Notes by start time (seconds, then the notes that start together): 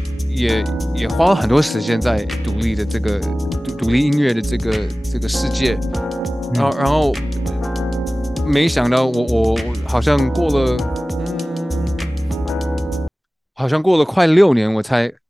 Already playing: C#2 E3 B3 C#4 D#4 G#4
0.05 closed hi-hat, shaker
0.18 C#2, shaker
0.37 shaker
0.48 E3 B3 C#4 D#4 B4, closed hi-hat, shaker
0.66 closed hi-hat, shaker
0.79 B1, shaker
0.97 shaker
1.08 C#2 E3 B3 C#4 D#4 A#4, kick, closed hi-hat, shaker
1.27 closed hi-hat, shaker
1.40 kick, shaker
1.57 closed hi-hat, shaker
1.71 closed hi-hat, shaker
1.88 closed hi-hat, shaker
2.01 C#2, shaker
2.17 kick, closed hi-hat, shaker
2.31 C#2, clap, closed hi-hat, shaker
2.48 closed hi-hat, shaker
2.61 kick, shaker
2.79 shaker
2.91 closed hi-hat, shaker
3.08 closed hi-hat, shaker
3.21 C#2 E3 B3 C#4 D#4 G#4, shaker
3.39 shaker
3.50 A#1 F3 A#3 C4 C#4, kick, closed hi-hat, shaker
3.54 G#4
3.69 closed hi-hat, shaker
3.82 kick, shaker
4.00 shaker
4.13 closed hi-hat, shaker
4.29 closed hi-hat, shaker
4.43 A#1, shaker
4.60 kick, closed hi-hat, shaker
4.73 kick, clap, closed hi-hat, shaker
4.90 closed hi-hat, shaker
5.03 A#1, shaker
5.22 shaker
5.33 F3 A#3 C4 C#4 C5, closed hi-hat, shaker
5.51 closed hi-hat, shaker
5.64 G#1, shaker
5.82 shaker
5.93 A#1 F3 A#3 C4 C#4, kick, closed hi-hat, shaker
5.97 A#4
6.11 closed hi-hat, shaker
6.25 kick, shaker
6.43 shaker
6.55 closed hi-hat, shaker
6.72 closed hi-hat, shaker
6.85 A#1, shaker
7.02 kick, closed hi-hat, shaker
7.15 A#1, clap, closed hi-hat, shaker
7.32 closed hi-hat, shaker
7.45 F3 A#3 C4 C#4 G#4, kick, shaker
7.61 F3 A#3 C4 C#4, shaker
7.65 C5
7.76 closed hi-hat, shaker
7.93 closed hi-hat, shaker
8.06 A#1, shaker
8.24 shaker
8.35 C#2 E3 B3 C#4 D#4 G#4, kick, closed hi-hat, shaker
8.53 closed hi-hat, shaker
8.67 kick, shaker
8.85 shaker
8.97 closed hi-hat, shaker
9.14 closed hi-hat, shaker
9.27 C#2, shaker
9.44 kick, closed hi-hat, shaker
9.58 kick, clap, closed hi-hat, shaker
9.75 closed hi-hat, shaker
9.88 C#2, shaker
10.06 shaker
10.18 E3 B3 C#4 D#4 B4, closed hi-hat, shaker
10.35 closed hi-hat, shaker
10.48 B1, shaker
10.67 shaker
10.78 C#2 E3 B3 C#4 D#4 A#4, kick, closed hi-hat, shaker
10.96 closed hi-hat, shaker
11.10 kick, shaker
11.26 closed hi-hat, shaker
11.39 closed hi-hat, shaker
11.57 closed hi-hat, shaker
11.70 C#2, shaker
11.87 kick, closed hi-hat, shaker
12.00 C#2, clap, closed hi-hat, shaker
12.17 closed hi-hat, shaker
12.30 E3 B3 C#4 D#4 G#4, kick, shaker
12.46 E3 B3 C#4 D#4, closed hi-hat, shaker
12.50 B4
12.61 closed hi-hat, shaker
12.78 kick, closed hi-hat, shaker
12.91 C#2, shaker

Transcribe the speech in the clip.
也也花了很多时间在独立的这个独独立音乐的这个这个世界，然后、嗯、然后没想到我我好像过了嗯，好像过了快六年我才。